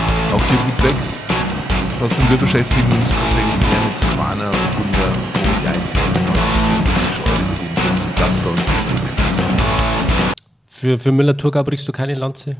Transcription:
Already playing: A1 A2 E3 A3
0.08 kick, ride
0.29 B0 B1 F#2, snare, ride
0.39 B0 B1 F#2 B2, kick
0.48 snare, ride
0.61 muted overdriven electric guitar stroke, muted picked electric bass stroke
0.69 ride
0.79 A1 A2 E3, kick
0.89 B0 B1 F#2, ride
1.09 ride
1.29 B1 B2 F#3, snare, ride
1.39 B0 B1 F#2
1.50 ride
1.70 B0 B1 F#2, kick, crash
1.81 B0 B1 F#2
1.90 snare, ride
2.10 muted overdriven electric guitar stroke, muted picked electric bass stroke, snare, ride
2.20 D1 D2 A2, kick
2.31 muted picked electric bass stroke, muted overdriven electric guitar stroke, ride
2.41 B0 B1 F#2
2.51 ride
2.71 C#1 C#2 G#2, kick, ride
2.81 B0 B1 F#2
2.91 snare, ride
3.00 B0 B1 F#2
3.11 A1 A2 E3 A3, kick, ride
3.31 kick, ride
3.51 B0 B1 F#2, ride
3.61 B0 B1 F#2 B2, kick
3.71 snare, ride
3.82 muted picked electric bass stroke, muted overdriven electric guitar stroke
3.92 snare, ride
4.02 A1 A2 E3, kick
4.11 B0 B1 F#2, ride
4.32 ride
4.52 B1 B2 F#3, snare, ride
4.63 B0 B1 F#2
4.72 ride
4.93 B0 B1 F#2, kick, crash
5.03 B0 B1 F#2
5.14 ride
5.35 muted distorted electric guitar stroke, muted overdriven electric guitar stroke, muted picked electric bass stroke, snare, ride
5.44 D1 D2 A2, kick
5.54 muted distorted electric guitar stroke, muted overdriven electric guitar stroke, muted picked electric bass stroke, ride
5.65 B0 B1 F#2
5.74 ride
5.95 C#1 C#2 G#2, kick, ride
6.06 B0 B1 F#2
6.14 snare, ride
6.26 B0 B1 F#2
6.35 A1 A2 E3 A3, kick, ride
6.54 kick, ride
6.75 B0 B1 F#2, snare, ride
6.86 B0 B1 F#2 B2, kick
6.95 snare, ride
7.06 muted distorted electric guitar stroke, muted picked electric bass stroke, muted overdriven electric guitar stroke
7.16 snare, ride
7.26 A1 A2 E3, kick
7.36 B0 B1 F#2, ride
7.56 ride
7.76 B1 B2 F#3, snare, ride
7.89 B0 B1 F#2
7.97 ride
8.17 B0 B1 F#2, kick, crash
8.28 B0 B1 F#2
8.37 snare, ride
8.57 muted overdriven electric guitar stroke, muted picked electric bass stroke, muted distorted electric guitar stroke, snare, ride
8.67 D1 D2 A2, kick
8.77 muted distorted electric guitar stroke, muted overdriven electric guitar stroke, muted picked electric bass stroke, snare, ride
8.89 B0 B1 F#2
8.97 ride
9.17 C#1 C#2 G#2, kick, ride
9.29 B0 B1 F#2
9.38 snare, ride
9.48 B0 B1 F#2
9.58 A1 A2 E3 A3, kick, ride
9.79 kick, ride
9.99 B0 B1 F#2, snare, ride
10.09 B0 B1 F#2 B2, kick
10.18 snare, ride
10.30 muted distorted electric guitar stroke, muted overdriven electric guitar stroke

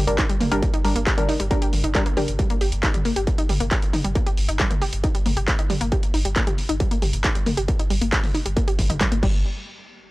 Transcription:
0.07 G1 G3 D4 A#4, closed hi-hat
0.18 D#4, kick, clap, closed hi-hat
0.29 G1 G3, closed hi-hat
0.40 A#3, open hi-hat, mid tom
0.51 G1 G3 D4 G4 A#4, closed hi-hat
0.63 kick, closed hi-hat
0.74 D#4, closed hi-hat
0.84 G1 G3 D4 A#4, open hi-hat
0.96 G1 A#3, closed hi-hat
1.07 G4, kick, clap, closed hi-hat
1.18 G1 G3 D4 A#4, closed hi-hat, mid tom
1.29 D#4, open hi-hat
1.40 G1 G3, closed hi-hat
1.51 G3 A#3 D4 A#4, kick, closed hi-hat
1.62 G4, closed hi-hat
1.73 G1, open hi-hat, mid tom
1.84 G1 D#4, closed hi-hat
1.95 G3 D4 A#4, kick, clap, closed hi-hat
2.06 G1 A#3, closed hi-hat
2.17 G3 D4 G4 A#4, open hi-hat, mid tom
2.28 G1, closed hi-hat
2.39 G3, kick, closed hi-hat
2.50 A#3, closed hi-hat
2.61 G1 G4, open hi-hat
2.72 G1, closed hi-hat
2.83 D#4, kick, clap, closed hi-hat
2.94 G1 G3, closed hi-hat, mid tom
3.05 A#3, open hi-hat
3.16 G1 G4, closed hi-hat
3.27 kick, closed hi-hat
3.38 D#4, closed hi-hat
3.49 G1 G3, open hi-hat, mid tom
3.60 G1 A#3, closed hi-hat
3.71 G4, kick, clap, closed hi-hat
3.82 G1, closed hi-hat
3.93 D#4, open hi-hat, mid tom
4.04 G1 G3, closed hi-hat
4.15 A#3, kick, closed hi-hat
4.26 G4, closed hi-hat
4.38 G1, open hi-hat
4.49 G1 D#4, closed hi-hat
4.60 G3, kick, clap, closed hi-hat
4.71 G1 A#3, closed hi-hat, mid tom
4.82 G4, open hi-hat
4.93 G1, closed hi-hat
5.04 D#4, kick, closed hi-hat
5.15 G3, closed hi-hat
5.26 G1 A#3, open hi-hat, mid tom
5.37 G1 G4, closed hi-hat
5.48 kick, clap, closed hi-hat
5.59 G1 D#4, closed hi-hat
5.70 G3, open hi-hat, mid tom
5.81 G1 A#3, closed hi-hat
5.92 G4, kick, closed hi-hat
6.03 closed hi-hat
6.14 G1 D#4, open hi-hat
6.25 G1 G3, closed hi-hat
6.36 A#3, kick, clap, closed hi-hat
6.47 G1 G4, closed hi-hat, mid tom
6.58 open hi-hat
6.69 G1 D#4, closed hi-hat
6.80 G3, kick, closed hi-hat
6.91 A#3, closed hi-hat
7.02 G1 G4, open hi-hat, mid tom
7.13 G1, closed hi-hat
7.24 D#4, kick, clap, closed hi-hat
7.35 G1 G3, closed hi-hat
7.46 A#3, open hi-hat, mid tom
7.57 G1 G4, closed hi-hat
7.68 kick, closed hi-hat
7.79 D#4, closed hi-hat
7.90 G1 G3, open hi-hat
8.01 G1 A#3, closed hi-hat
8.12 G4, kick, clap, closed hi-hat
8.24 G1, open hi-hat, mid tom
8.34 D#4, open hi-hat
8.46 G1 G3, closed hi-hat
8.57 A#3, kick, closed hi-hat
8.68 G4, closed hi-hat
8.79 G1, kick, open hi-hat, mid tom
8.90 G1 D#4, closed hi-hat, mid tom
9.01 G3, kick, clap, closed hi-hat
9.12 G1 A#3, closed hi-hat
9.23 G1 G3, kick, crash

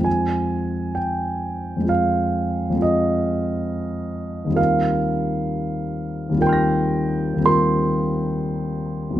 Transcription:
Already playing: F2 G#3 C4
0.01 F4 G#5
0.95 G5
1.77 F2 G#3
1.83 C4 F4
1.89 F5
2.70 F2 G#3
2.75 C4 F4
2.82 D#5
4.45 D#2 G3
4.50 C4 F4
4.56 A#4 F5
6.29 D#2 G3
6.35 C4 F4
6.41 A#4 G5
6.47 C6 F6
6.53 A#6
7.34 D#2 G3
7.40 C4 F4
7.46 A#4 C6
9.10 B1 F#3
9.16 B3

